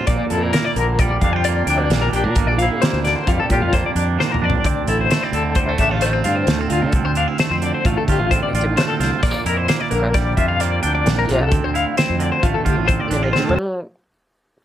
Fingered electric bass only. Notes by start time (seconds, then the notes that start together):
0.07 A#1
0.30 F2
0.76 A#1
1.21 F2
1.66 D2
1.90 A#1
2.12 A#1
2.23 A#2
2.35 G1
2.47 A#1
2.93 D2
3.27 F2
3.50 A#2
3.61 F2
3.95 F2
4.41 F2
4.64 D2
4.86 A1
5.32 D2
5.79 A1
6.24 G2
6.47 D2
6.70 D2
6.82 D3
6.93 C2
7.04 D2
7.50 F2
7.85 A1
8.08 D3
8.18 A1
8.53 A1
8.99 C2
9.23 A#1
9.45 F2
9.91 A#1
10.37 F2
10.84 D2
11.06 A#1
11.29 A#1
11.41 C2
11.51 D2
11.63 D2
12.09 F2
12.43 A1
12.65 D3
12.78 A1
13.11 A1